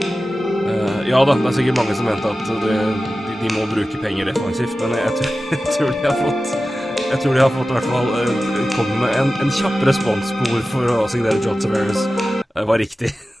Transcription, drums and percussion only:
0.02 finger snap
0.88 kick
1.76 finger snap
2.18 kick
2.40 kick
3.05 kick
3.50 finger snap
3.71 kick
4.36 kick, closed hi-hat
4.79 closed hi-hat
4.94 closed hi-hat
5.08 closed hi-hat
5.22 finger snap, closed hi-hat
5.66 closed hi-hat
5.88 kick
6.10 closed hi-hat
6.53 kick, closed hi-hat
6.97 finger snap, closed hi-hat
7.40 kick, closed hi-hat
7.83 closed hi-hat
8.27 closed hi-hat
8.41 closed hi-hat
8.56 closed hi-hat
8.70 finger snap, closed hi-hat
9.13 kick, closed hi-hat
9.35 kick
9.57 closed hi-hat
10.00 kick, closed hi-hat
10.45 finger snap, closed hi-hat
10.66 kick
10.88 closed hi-hat
11.31 kick, closed hi-hat
11.75 closed hi-hat
11.89 closed hi-hat
12.04 closed hi-hat
12.18 finger snap, closed hi-hat

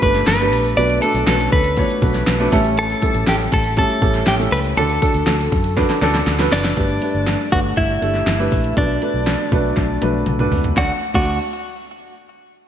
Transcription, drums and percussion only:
0.02 kick, ride, shaker
0.15 snare, ride, shaker
0.27 snare, ride, shaker
0.40 ride, shaker
0.53 open hi-hat, ride
0.65 ride, shaker
0.77 ride, shaker
0.90 ride, shaker
1.02 ride, shaker
1.15 ride, shaker
1.27 snare, ride, shaker
1.39 ride, shaker
1.52 kick, ride
1.64 ride, shaker
1.77 kick, ride, shaker
1.90 ride, shaker
2.02 kick, ride, shaker
2.14 snare, ride, shaker
2.27 snare, ride, shaker
2.40 ride, shaker
2.52 kick, open hi-hat, ride
2.64 ride, shaker
2.77 ride, shaker
2.90 ride, shaker
3.02 kick, ride, shaker
3.14 ride, shaker
3.27 snare, ride, shaker
3.39 ride, shaker
3.52 kick, ride
3.64 ride, shaker
3.77 kick, ride, shaker
3.90 ride, shaker
4.02 kick, ride, shaker
4.14 snare, ride, shaker
4.26 snare, ride, shaker
4.40 ride, shaker
4.52 open hi-hat, ride
4.64 ride, shaker
4.77 ride, shaker
4.89 ride, shaker
5.02 kick, ride, shaker
5.14 ride, shaker
5.26 snare, ride, shaker
5.39 ride, shaker
5.52 kick, ride
5.64 ride, shaker
5.77 kick, snare, ride, shaker
5.90 snare, ride, shaker
6.02 snare, ride, shaker
6.14 snare, ride, shaker
6.26 snare, ride, shaker
6.39 snare, ride, shaker
6.52 snare, open hi-hat, ride
6.64 snare, ride, shaker
6.77 kick, closed hi-hat
7.02 closed hi-hat
7.27 snare, closed hi-hat
7.52 kick, closed hi-hat
7.77 kick, closed hi-hat
8.02 closed hi-hat
8.14 snare
8.27 snare, closed hi-hat
8.52 kick, open hi-hat
8.64 closed hi-hat
8.77 kick, closed hi-hat
9.02 closed hi-hat
9.27 snare, closed hi-hat
9.52 kick, closed hi-hat
9.76 kick, snare, closed hi-hat
10.02 closed hi-hat, high tom
10.26 closed hi-hat, mid tom
10.39 mid tom
10.52 floor tom, open hi-hat
10.64 closed hi-hat, floor tom
10.77 kick, snare
11.14 kick, crash

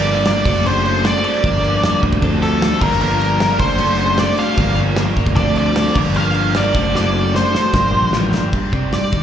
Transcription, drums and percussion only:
0.06 crash
0.25 snare, crash
0.45 kick, crash
0.66 crash
0.85 crash
1.05 snare, crash
1.24 crash
1.44 kick, crash
1.64 crash
1.83 snare, crash
2.03 kick, crash
2.13 kick
2.22 kick, crash
2.43 snare, crash
2.62 snare, crash
2.81 kick, crash
2.92 snare
3.01 crash
3.21 crash
3.40 snare, crash
3.60 kick, crash
3.78 crash
3.99 crash
4.18 snare, crash
4.37 crash
4.57 kick, crash
4.76 crash
4.96 snare, crash
5.16 kick, crash
5.26 kick
5.36 kick, crash
5.56 crash
5.76 snare, crash
5.95 kick, crash
6.14 crash
6.34 crash
6.55 snare, crash
6.75 kick, crash
6.95 snare
7.35 snare
7.55 snare
7.74 kick, snare
8.13 snare
8.34 snare
8.53 kick, crash
8.73 kick
8.93 snare, open hi-hat
9.13 kick

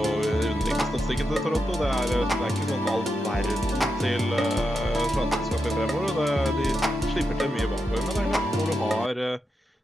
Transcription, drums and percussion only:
0.04 closed hi-hat
0.23 closed hi-hat
0.42 closed hi-hat
0.61 closed hi-hat, open hi-hat
0.66 closed hi-hat
0.70 closed hi-hat
0.75 closed hi-hat
0.80 clap, closed hi-hat
0.98 closed hi-hat
1.17 closed hi-hat
1.36 cross-stick, closed hi-hat
1.55 closed hi-hat
1.74 closed hi-hat
1.93 closed hi-hat
1.98 closed hi-hat
2.02 closed hi-hat
2.07 closed hi-hat
2.12 closed hi-hat
2.31 clap, closed hi-hat
2.50 closed hi-hat
2.56 closed hi-hat
2.62 closed hi-hat
2.68 closed hi-hat
2.87 cross-stick, closed hi-hat
3.06 closed hi-hat
3.25 closed hi-hat
3.44 closed hi-hat
3.50 closed hi-hat
3.56 closed hi-hat
3.63 closed hi-hat, open hi-hat
3.69 closed hi-hat
3.75 closed hi-hat
3.82 clap, closed hi-hat
4.00 closed hi-hat
4.19 closed hi-hat
4.38 cross-stick, closed hi-hat
4.44 closed hi-hat
4.51 closed hi-hat
4.57 closed hi-hat
4.76 closed hi-hat
4.95 closed hi-hat
5.00 closed hi-hat
5.04 closed hi-hat
5.09 closed hi-hat
5.14 closed hi-hat
5.32 clap, closed hi-hat
5.51 closed hi-hat
5.58 closed hi-hat
5.64 closed hi-hat
5.70 closed hi-hat
5.89 cross-stick, closed hi-hat
6.08 closed hi-hat
6.27 closed hi-hat
6.46 closed hi-hat
6.64 closed hi-hat, open hi-hat
6.69 closed hi-hat
6.74 closed hi-hat
6.79 closed hi-hat
6.83 clap, closed hi-hat
7.02 closed hi-hat
7.21 closed hi-hat
7.40 cross-stick, closed hi-hat
7.59 closed hi-hat
7.78 closed hi-hat
7.97 closed hi-hat
8.01 closed hi-hat
8.06 closed hi-hat
8.11 closed hi-hat
8.15 closed hi-hat
8.34 clap, closed hi-hat
8.53 closed hi-hat
8.59 closed hi-hat
8.66 closed hi-hat
8.72 closed hi-hat
8.91 cross-stick, closed hi-hat

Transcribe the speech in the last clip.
underliggende statistikken til Toronto, det er, det er ikke sånn all verden til uh, i fremover. og det, De slipper til mye bakover. Men det er klart, når du har uh,